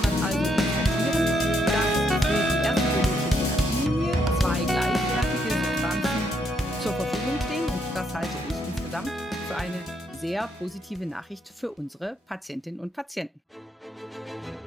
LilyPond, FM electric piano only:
<<
  \new Staff \with { instrumentName = "FM electric piano" } { \time 4/4 \key b \major \tempo 4 = 110 r1 | r1 | r1 | r4. b''16 b''16 gis''8 fis''8 fis''8 e''8 |
r1 | r1 | }
  \new Staff \with { instrumentName = "FM electric piano" } { \clef bass \time 4/4 \key b \major <e gis b dis'>8 r16 <e gis b dis'>4 r16 <e gis b dis''>4. <e gis b cis'>8~ | <e gis b cis'>8 r16 <e gis b cis'>4 r16 <e gis b cis'>4. r8 | <cis dis fis b cis'>4. r8 <dis fis b cis'>4. r8 | <dis fis b cis'>4. r8 <dis fis b cis'>4. <e gis b e'>8~ |
<e gis b e'>4 r4 <e gis b e'>4. r8 | <e gis b e'>4. r8 <e gis b fis'>4. r8 | }
>>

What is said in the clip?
man also konstatieren, dass für die erste biologische Therapielinie zwei gleichwertige Substanzen zur Verfügung stehen. Und das halte ich insgesamt für eine sehr positive Nachricht für unsere Patientinnen und Patienten.